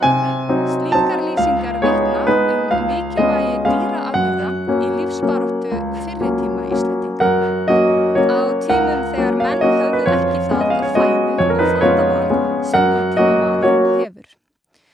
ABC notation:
X:1
M:3/4
L:1/16
Q:1/4=130
K:F#
V:1 name="Grand piano"
g8 =a2 z2 | e4 c4 B4 | e4 d4 e4 | f12- |
f8- f2 z2 | [Af]4 [Fd]4 [Fc]4 | [Af]6 e c [Fd]3 B | [Ec]4- [Ec] d e c [Fd]4 |
c A [DB]2 [Ec]8 | [Af]4 [Fd]4 [Fc]4 |]
V:2 name="Grand piano"
=C,4 [_G,=C_E]4 [G,CE]4 | C,,4 [G,B,D]4 [G,B,D]4 | C,,4 [G,B,C]4 [G,B,C]4 | F,,4 [F,A,C]4 [F,A,C]4 |
C,,4 [F,A,C]4 [F,A,C]4 | F,,4 [F,A,C]4 [F,A,C]4 | C,,4 [F,A,C]4 [F,A,C]4 | E,,4 [G,B,C]4 [G,B,C]4 |
E,,4 [G,B,C]4 [G,B,C]4 | F,,4 [F,A,C]4 [F,A,C]4 |]